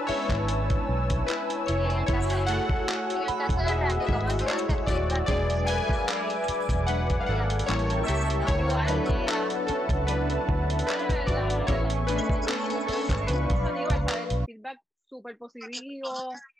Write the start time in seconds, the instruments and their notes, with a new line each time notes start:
Already playing: synth keys D4 E4 B4 C#5, analog synth pad C#5 G#5 A5 E6
0.07 synth keys G#3 B3 C#4 E4 C#5, synth bell E5, muted fingered electric bass stroke, open hi-hat
0.29 fingered electric bass G#1, kick, clap, closed hi-hat
0.48 closed hi-hat
0.70 kick, closed hi-hat
0.89 fingered electric bass B1
1.10 kick, closed hi-hat
1.27 synth keys E4 B4, clap, closed hi-hat
1.50 closed hi-hat
1.66 fingered electric bass F1, synth keys E4 C#5, closed hi-hat, open hi-hat
1.90 closed hi-hat
2.06 fingered electric bass F#1, synth keys E4 C#5, analog synth pad F#4 F#5, kick, closed hi-hat
2.30 closed hi-hat
2.46 synth keys A3 E4 G#4 A4 F#5, closed hi-hat
2.69 kick
2.88 clap, closed hi-hat
3.10 closed hi-hat
3.28 synth bell B5, muted fingered electric bass stroke, closed hi-hat
3.49 fingered electric bass E1, kick, closed hi-hat
3.66 synth keys G#4 E5, closed hi-hat
3.90 closed hi-hat
4.00 synth keys D#5
4.06 fingered electric bass G#1, synth keys G#3 A3 E4 G#4 E5, kick
4.30 closed hi-hat
4.39 synth keys C5, closed hi-hat
4.46 synth keys E4 C#5, clap, closed hi-hat
4.59 closed hi-hat
4.69 kick, closed hi-hat
4.86 fingered electric bass D#1, synth keys F#4 D5, kick, closed hi-hat
5.10 closed hi-hat
5.26 fingered electric bass E1, synth keys F#3 G#3 D4 G#4 D5, analog synth pad B4 E5 G#5 D6, kick, closed hi-hat
5.50 closed hi-hat
5.67 synth keys B4 G#5, closed hi-hat
5.89 kick
6.08 clap, closed hi-hat
6.30 closed hi-hat
6.48 muted fingered electric bass stroke, closed hi-hat
6.69 fingered electric bass E1, kick, closed hi-hat
6.87 synth keys F#3 G#3 D4 B4 F#5, closed hi-hat
7.10 kick, closed hi-hat
7.20 synth keys F5
7.26 fingered electric bass G#1, synth keys A4 F#5
7.50 closed hi-hat
7.59 closed hi-hat
7.66 fingered electric bass A1, synth keys G3 A#3 C#4 E4 C#5, analog synth pad A#4 G5 A5 C#6, clap, closed hi-hat
7.79 closed hi-hat
7.90 closed hi-hat
8.06 fingered electric bass C#2, synth keys G4 E5, closed hi-hat
8.30 closed hi-hat
8.47 fingered electric bass D2, synth keys E4 C#5, analog synth pad B4 E5 F#5 A5, kick, closed hi-hat
8.70 closed hi-hat
8.87 synth keys F#3 B3 D4 E4 B4, closed hi-hat
9.09 kick
9.27 synth keys D4 A4, clap, closed hi-hat
9.50 closed hi-hat
9.67 synth keys C#4 A4, muted fingered electric bass stroke, closed hi-hat
9.89 fingered electric bass C#2, kick, closed hi-hat
10.07 synth keys F#3 B3 D4 E4 B4, closed hi-hat
10.30 closed hi-hat
10.49 fingered electric bass D2, kick
10.70 closed hi-hat
10.79 closed hi-hat
10.87 synth keys D4 B4, clap, closed hi-hat
10.99 closed hi-hat
11.09 kick, closed hi-hat
11.27 fingered electric bass G#1, synth keys F#4 D5, kick, closed hi-hat
11.50 closed hi-hat
11.67 fingered electric bass A1, analog synth pad A3 G#5 C#6, synth keys B3 C#4 E4 G#4 C#5, kick, closed hi-hat
11.90 closed hi-hat
12.07 synth keys D4 B4, closed hi-hat
12.29 kick
12.47 synth keys C#4 A4, clap, closed hi-hat
12.70 closed hi-hat
12.87 synth keys C#4 A4, muted fingered electric bass stroke, open hi-hat
13.09 fingered electric bass G#1, kick, clap, closed hi-hat
13.27 fingered electric bass C#2, synth keys F3 B3 D4 B4, analog synth pad B4 D5 F5, closed hi-hat
13.50 fingered electric bass B1, kick, closed hi-hat
13.90 fingered electric bass C#2, kick, closed hi-hat
14.08 clap, closed hi-hat
14.30 fingered electric bass B1, closed hi-hat